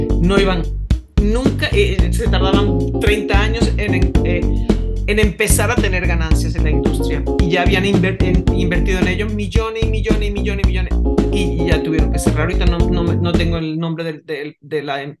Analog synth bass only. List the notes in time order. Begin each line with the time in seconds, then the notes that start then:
0.10 G1
0.37 F1
0.64 G1
1.17 G1
1.45 G1
1.72 B1
1.99 A#1
2.26 A#1
2.53 G#1
2.80 A#1
3.34 A#1
3.61 A#1
3.88 G#1
4.15 G1
4.42 G1
4.69 F1
4.96 G1
5.50 G1
5.77 G1
6.04 B1
6.31 A#1
6.58 A#1
6.85 G#1
7.12 A#1
7.66 A#1
7.93 A#1
8.20 G#1
8.48 G1
8.75 G1
9.02 F1
9.29 G1
9.82 G1
10.10 G1
10.37 B1
10.64 A#1
10.91 A#1
11.18 G#1
11.45 A#1
11.99 A#1
12.26 A#1
12.53 G#1
12.80 G1
13.07 G1
13.34 F1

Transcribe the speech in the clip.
No iban, nunca, eh, eh, se tardaban 30 años en, eh, en empezar a tener ganancias en la industria y ya habían invertido en ellos millones y millones y millones y millones y, ya tuvieron que cerrar. Ahorita no, no, tengo el nombre de, la,